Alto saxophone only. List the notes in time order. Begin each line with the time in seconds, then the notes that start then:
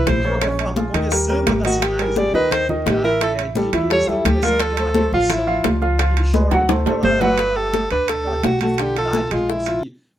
Already playing: B4
0.09 C5
1.66 F#4
1.83 G4
2.01 A#4
2.18 D5
2.35 B4
2.52 C5
2.69 D#4
2.88 G4
3.04 A#4
3.23 A4
3.92 C#5
4.08 E4
4.26 G4
4.44 A#4
4.62 A4
5.14 F4
5.31 E4
7.04 C5
7.21 B4
7.56 A4
7.92 B4
8.09 A4
8.44 F#4
8.62 F#4
8.81 G4
8.98 A4
9.33 F4
9.49 E4